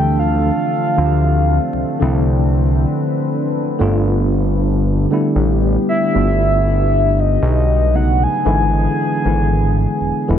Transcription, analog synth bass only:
0.00 0.51 D2 loud
0.98 1.59 D2 loud
1.73 1.84 C2 soft
2.01 2.86 C2 medium
3.80 5.07 G1 loud
5.36 5.78 A1 loud
6.15 7.38 G1 medium
7.42 8.27 B1 loud
8.46 8.88 G#1 loud
9.25 9.87 G#1 medium
10.01 10.12 E1 soft
10.29 10.38 E1 medium

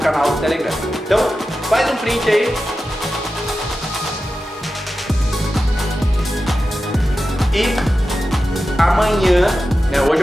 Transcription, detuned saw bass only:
0.71 1.03 F#1 loud
1.06 1.38 F#2 loud
1.63 1.84 E1 medium
2.33 2.53 E1 loud
3.02 3.23 E2 loud
5.10 5.30 G#1 loud
5.33 5.65 G#1 medium
5.67 6.00 G#1 loud
6.02 6.23 G#1 loud
6.25 6.46 G#1 loud
6.48 6.80 G#2 loud
6.83 6.92 G#2 loud
6.94 7.15 F#1 loud
7.17 7.50 F#1 medium
7.52 7.84 F#1 loud
7.87 8.07 F#1 loud
8.10 8.30 F#1 medium
8.33 8.65 F#2 medium
8.67 8.77 F#1 medium
8.79 9.00 E1 loud
9.02 9.34 E1 loud
9.37 9.69 E1 loud
9.71 9.92 E1 loud
9.94 10.08 E1 medium

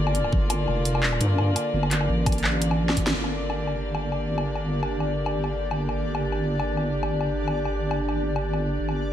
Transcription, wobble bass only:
0.00 0.31 G1 loud
0.33 0.67 G1 medium
0.68 1.19 F1 loud
1.21 1.55 G2 loud
1.73 2.08 G1 medium
2.09 3.13 A1 loud
3.14 8.78 G1 medium
8.79 9.12 G1 medium

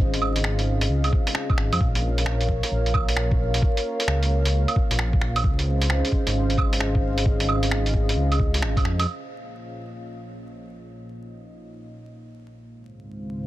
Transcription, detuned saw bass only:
0.00 0.88 G#1 loud
0.89 1.11 C#2 medium
1.57 1.71 G#1 medium
1.72 1.80 F2 medium
1.80 2.61 A#1 loud
2.71 3.61 A#1 medium
4.07 4.66 C#2 loud
4.90 5.45 A#1 loud
5.44 6.02 C#2 medium
6.27 8.16 G#1 loud
8.16 8.63 C#2 medium
8.62 8.84 G#1 medium
8.84 9.06 F2 loud

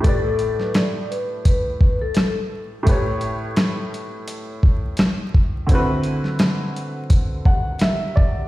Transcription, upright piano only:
0.00 2.81 A2 medium
0.00 2.82 A3 medium
0.00 2.83 G4 medium
0.06 2.84 B4 medium
0.06 2.85 D5 medium
2.83 5.63 A2 medium
2.83 5.64 A3 medium
2.83 5.65 G4 medium
2.89 5.66 B4 medium
2.89 5.67 C#5 medium
5.67 8.46 D3 medium
5.67 8.47 A3 medium
5.67 8.47 C4 medium
5.72 8.47 E4 medium
5.72 8.47 F#4 medium
5.72 8.47 B4 medium
7.46 7.79 F#5 medium
7.82 8.14 E5 medium
8.16 8.47 D5 medium

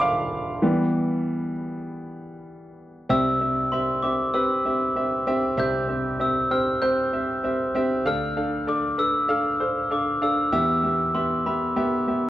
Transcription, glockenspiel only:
3.10 3.74 E6 medium
3.72 4.04 C6 medium
4.03 4.35 D6 medium
4.34 5.23 E6 medium
5.59 6.22 G6 medium
6.21 6.49 E6 medium
6.51 6.83 F6 medium
6.82 7.70 G6 medium
8.07 8.64 F6 loud
8.69 9.00 D6 medium
8.99 9.30 E6 medium
9.31 9.93 F6 medium
9.92 10.23 D6 medium
10.23 10.52 E6 medium
10.54 11.17 E6 medium
11.15 11.43 C6 medium
11.46 12.29 B5 medium

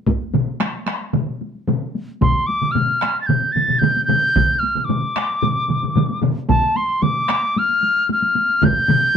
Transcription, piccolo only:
2.22 2.48 C6 medium
2.47 2.73 D6 medium
2.71 3.20 F6 medium
3.21 3.28 A6 medium
3.26 3.53 G6 medium
3.52 3.80 A6 medium
3.79 4.04 G6 medium
4.05 4.60 G6 loud
4.59 4.80 F6 medium
4.80 4.86 F6 medium
4.84 6.20 D6 medium
6.49 6.78 A5 medium
6.76 7.04 C6 medium
7.02 7.60 D6 medium
7.58 8.10 F6 medium
8.12 8.66 F6 medium
8.64 9.16 G6 loud

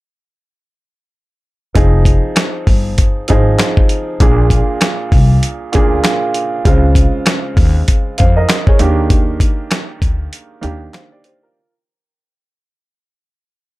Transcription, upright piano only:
1.74 2.75 F3 medium
1.74 2.76 C4 medium
1.74 2.76 D#4 medium
1.74 2.76 G#4 medium
3.28 4.05 F3 medium
3.28 4.05 C4 medium
3.28 4.06 D#4 medium
3.28 4.06 G#4 medium
4.20 5.20 A#2 medium
4.20 5.21 A#3 medium
4.20 5.21 D4 medium
4.20 5.21 G#4 medium
5.72 6.50 A#2 medium
5.72 6.50 A#3 medium
5.72 6.50 D4 medium
5.72 6.51 G#4 medium
6.65 7.65 C#3 medium
6.65 7.65 G#3 medium
6.65 7.66 C4 medium
6.65 7.66 F4 loud
8.18 8.36 C5 medium
8.18 8.36 F5 medium
8.36 8.66 A#4 medium
8.36 8.66 D#5 medium
8.68 8.97 G#4 medium
8.68 8.97 C#5 medium
8.79 9.80 D#3 medium
8.79 9.80 A#3 medium
8.79 9.80 D4 medium
8.79 9.81 G4 loud
10.61 11.39 D#3 medium
10.61 11.39 A#3 medium
10.61 11.40 D4 medium
10.61 10.94 G4 loud
10.93 11.11 C5 medium
10.93 11.11 F5 medium
11.12 11.24 G4 medium
11.12 11.24 D5 medium
11.25 11.42 G4 medium
11.25 11.42 C5 medium
11.43 11.72 F4 medium
11.43 11.72 A#4 medium

